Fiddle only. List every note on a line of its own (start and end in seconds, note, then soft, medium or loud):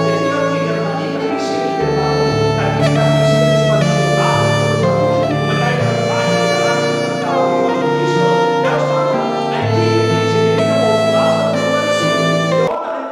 0.00 1.19 C#5 medium
1.19 1.30 A4 soft
1.29 1.81 G4 medium
1.80 2.80 A4 medium
2.81 2.88 E5 medium
2.86 2.97 D5 medium
2.95 3.83 E5 medium
3.81 4.84 D5 medium
4.83 5.24 C5 medium
5.23 5.32 E5 soft
5.31 5.79 D5 medium
5.79 7.23 D5 medium
7.22 7.70 C5 medium
7.69 7.75 A#4 medium
7.74 7.83 C5 medium
7.82 8.66 A#4 medium
8.64 8.72 C5 medium
8.70 8.80 A#4 medium
8.78 9.14 C5 medium
9.13 9.56 G4 medium
9.55 9.64 A#4 medium
9.63 10.60 A4 medium
10.58 11.54 E5 medium
11.55 12.53 D5 medium
12.52 12.68 C5 medium